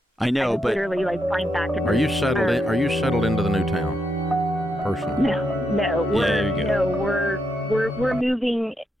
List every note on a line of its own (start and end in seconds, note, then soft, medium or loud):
0.50 4.27 E2 medium
0.50 4.27 E3 medium
0.50 4.27 D4 medium
0.50 4.27 G4 medium
0.50 0.95 E5 loud
0.50 4.27 F#5 medium
0.97 1.20 D5 medium
1.22 1.44 C#5 medium
1.45 1.68 B4 medium
1.69 2.37 D5 medium
2.40 2.85 C#5 loud
2.88 3.11 B4 medium
3.12 4.27 B4 medium
4.31 8.08 D2 medium
4.31 8.08 C#3 medium
4.31 8.21 D3 medium
4.31 8.08 F#4 medium
4.31 8.08 E5 medium
4.31 4.76 F#5 loud
4.79 5.02 E5 medium
5.02 5.25 D5 medium
5.27 5.49 C#5 medium
5.50 6.18 E5 medium
6.22 6.67 D5 medium
6.69 6.92 C#5 medium
6.93 7.61 D5 medium
8.11 8.21 G2 medium
8.11 8.21 B3 medium
8.11 8.21 G4 medium
8.11 8.21 D5 medium
8.11 8.21 E5 medium